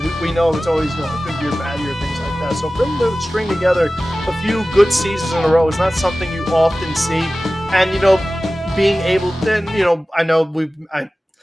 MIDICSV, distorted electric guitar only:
0, 0, Header, 1, 3, 480
1, 0, Start_track
1, 0, Tempo, 493827
1, 34, Time_signature, 4, 2, 24, 8
1, 9582, End_track
2, 0, Start_track
2, 0, Title_t, "Distorted electric guitar"
2, 0, Program_c, 0, 30
2, 34, Note_on_c, 0, 40, 73
2, 39, Note_on_c, 0, 47, 81
2, 42, Note_on_c, 0, 52, 89
2, 259, Note_off_c, 0, 52, 0
2, 274, Note_off_c, 0, 40, 0
2, 274, Note_off_c, 0, 47, 0
2, 746, Note_on_c, 0, 52, 110
2, 752, Note_on_c, 0, 47, 85
2, 763, Note_on_c, 0, 40, 78
2, 979, Note_off_c, 0, 40, 0
2, 986, Note_off_c, 0, 47, 0
2, 989, Note_off_c, 0, 52, 0
2, 1231, Note_on_c, 0, 52, 94
2, 1238, Note_on_c, 0, 47, 71
2, 1239, Note_on_c, 0, 40, 76
2, 1462, Note_off_c, 0, 40, 0
2, 1470, Note_off_c, 0, 47, 0
2, 1470, Note_off_c, 0, 52, 0
2, 1950, Note_on_c, 0, 40, 89
2, 1960, Note_on_c, 0, 47, 84
2, 1961, Note_on_c, 0, 52, 92
2, 2185, Note_off_c, 0, 52, 0
2, 2193, Note_off_c, 0, 40, 0
2, 2196, Note_off_c, 0, 47, 0
2, 2676, Note_on_c, 0, 52, 97
2, 2680, Note_on_c, 0, 47, 87
2, 2689, Note_on_c, 0, 40, 92
2, 2903, Note_off_c, 0, 40, 0
2, 2905, Note_off_c, 0, 47, 0
2, 2906, Note_off_c, 0, 52, 0
2, 3149, Note_on_c, 0, 52, 86
2, 3154, Note_on_c, 0, 47, 86
2, 3157, Note_on_c, 0, 40, 74
2, 3385, Note_off_c, 0, 40, 0
2, 3388, Note_off_c, 0, 47, 0
2, 3393, Note_off_c, 0, 52, 0
2, 3863, Note_on_c, 0, 40, 74
2, 3873, Note_on_c, 0, 47, 83
2, 3875, Note_on_c, 0, 52, 85
2, 4092, Note_off_c, 0, 52, 0
2, 4098, Note_off_c, 0, 47, 0
2, 4110, Note_off_c, 0, 40, 0
2, 4579, Note_on_c, 0, 52, 94
2, 4588, Note_on_c, 0, 47, 92
2, 4589, Note_on_c, 0, 40, 73
2, 4812, Note_off_c, 0, 40, 0
2, 4819, Note_off_c, 0, 47, 0
2, 4819, Note_off_c, 0, 52, 0
2, 5068, Note_on_c, 0, 52, 91
2, 5076, Note_on_c, 0, 40, 75
2, 5078, Note_on_c, 0, 47, 73
2, 5299, Note_off_c, 0, 40, 0
2, 5309, Note_off_c, 0, 47, 0
2, 5311, Note_off_c, 0, 52, 0
2, 5799, Note_on_c, 0, 40, 88
2, 5804, Note_on_c, 0, 47, 82
2, 5812, Note_on_c, 0, 52, 90
2, 6029, Note_off_c, 0, 52, 0
2, 6038, Note_off_c, 0, 40, 0
2, 6041, Note_off_c, 0, 47, 0
2, 6517, Note_on_c, 0, 52, 93
2, 6521, Note_on_c, 0, 47, 90
2, 6530, Note_on_c, 0, 40, 84
2, 6750, Note_off_c, 0, 40, 0
2, 6757, Note_off_c, 0, 52, 0
2, 6759, Note_off_c, 0, 47, 0
2, 7008, Note_on_c, 0, 52, 88
2, 7012, Note_on_c, 0, 47, 75
2, 7021, Note_on_c, 0, 40, 65
2, 7234, Note_off_c, 0, 40, 0
2, 7240, Note_off_c, 0, 47, 0
2, 7242, Note_off_c, 0, 52, 0
2, 7715, Note_on_c, 0, 40, 75
2, 7722, Note_on_c, 0, 47, 87
2, 7729, Note_on_c, 0, 52, 90
2, 7947, Note_off_c, 0, 52, 0
2, 7955, Note_off_c, 0, 40, 0
2, 7956, Note_off_c, 0, 47, 0
2, 8438, Note_on_c, 0, 52, 97
2, 8443, Note_on_c, 0, 47, 94
2, 8450, Note_on_c, 0, 40, 85
2, 8675, Note_off_c, 0, 40, 0
2, 8675, Note_off_c, 0, 52, 0
2, 8678, Note_off_c, 0, 47, 0
2, 8919, Note_on_c, 0, 52, 76
2, 8925, Note_on_c, 0, 47, 74
2, 8934, Note_on_c, 0, 40, 69
2, 9146, Note_off_c, 0, 40, 0
2, 9146, Note_off_c, 0, 47, 0
2, 9150, Note_off_c, 0, 52, 0
2, 9582, End_track
3, 0, Start_track
3, 0, Title_t, "Muted distorted electric guitar strokes"
3, 270, Note_on_c, 9, 29, 49
3, 368, Note_off_c, 9, 29, 0
3, 514, Note_on_c, 9, 29, 48
3, 611, Note_off_c, 9, 29, 0
3, 991, Note_on_c, 9, 29, 42
3, 1088, Note_off_c, 9, 29, 0
3, 1473, Note_on_c, 9, 29, 44
3, 1571, Note_off_c, 9, 29, 0
3, 1723, Note_on_c, 9, 29, 52
3, 1820, Note_off_c, 9, 29, 0
3, 2197, Note_on_c, 9, 29, 54
3, 2294, Note_off_c, 9, 29, 0
3, 2434, Note_on_c, 9, 29, 49
3, 2531, Note_off_c, 9, 29, 0
3, 2914, Note_on_c, 9, 29, 38
3, 3011, Note_off_c, 9, 29, 0
3, 3397, Note_on_c, 9, 29, 49
3, 3494, Note_off_c, 9, 29, 0
3, 3631, Note_on_c, 9, 29, 49
3, 3729, Note_off_c, 9, 29, 0
3, 4103, Note_on_c, 9, 29, 53
3, 4200, Note_off_c, 9, 29, 0
3, 4345, Note_on_c, 9, 29, 41
3, 4442, Note_off_c, 9, 29, 0
3, 4824, Note_on_c, 9, 29, 44
3, 4921, Note_off_c, 9, 29, 0
3, 5311, Note_on_c, 9, 29, 45
3, 5408, Note_off_c, 9, 29, 0
3, 5557, Note_on_c, 9, 29, 54
3, 5654, Note_off_c, 9, 29, 0
3, 6040, Note_on_c, 9, 29, 58
3, 6138, Note_off_c, 9, 29, 0
3, 6281, Note_on_c, 9, 29, 48
3, 6378, Note_off_c, 9, 29, 0
3, 6762, Note_on_c, 9, 29, 45
3, 6859, Note_off_c, 9, 29, 0
3, 7246, Note_on_c, 9, 29, 40
3, 7343, Note_off_c, 9, 29, 0
3, 7485, Note_on_c, 9, 29, 49
3, 7582, Note_off_c, 9, 29, 0
3, 7959, Note_on_c, 9, 29, 53
3, 8056, Note_off_c, 9, 29, 0
3, 8197, Note_on_c, 9, 29, 45
3, 8294, Note_off_c, 9, 29, 0
3, 8686, Note_on_c, 9, 29, 43
3, 8783, Note_off_c, 9, 29, 0
3, 9157, Note_on_c, 9, 29, 43
3, 9255, Note_off_c, 9, 29, 0
3, 9398, Note_on_c, 9, 29, 52
3, 9496, Note_off_c, 9, 29, 0
3, 9582, End_track
0, 0, End_of_file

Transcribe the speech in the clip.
we, we know it's always, you know, like good year, bad year, things like that. So for him to string together a few good seasons in a row is not something you often see. And, you know, being able and you know i know we've I,